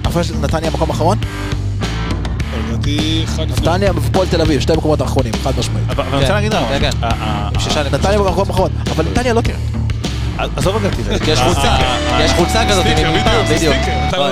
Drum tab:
CC |----------------|----------------|----------------|----------------|
RD |----------------|----------------|----------------|----------------|
HH |o---o---o-------|o---o---o---o---|o---o---o---o---|o---o---o---o---|
SD |----o-------o---|----o-------o-o-|----o-------o-o-|----o-------o-o-|
T2 |--------------o-|----------------|----------------|----------------|
FT |---------------o|----------------|----------------|----------------|
BD |o--o----o-o-----|o--o----o-o---o-|o--o----o-o---o-|o--o----o-o---o-|

CC |----------------|x---------------|
RD |----------------|--x-x-x-x-x-x-x-|
HH |o---o---o-------|----------------|
SD |----o-------o---|----o-------o---|
T2 |--------------o-|----------------|
FT |---------------o|----------------|
BD |o--o----o-o-----|o-------o-o-----|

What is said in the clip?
של נתניה מקום אחרון? לא, לדעתי, אחד לפני. נתניה ופועל תל אביב, שתי מקומות אחרונים, חד משמעית. אבל אבל אני רוצה כן, להגיד לך משהו. כן, שישה נתניה במקום אחרון, אבל. נתניה לא תרד. עזוב רגע, תראה. כי יש ה- חולצה, ה- כי יש ההנחה- חולצה כזאת מפעם, בדיוק, זה בדיוק. סטיקר,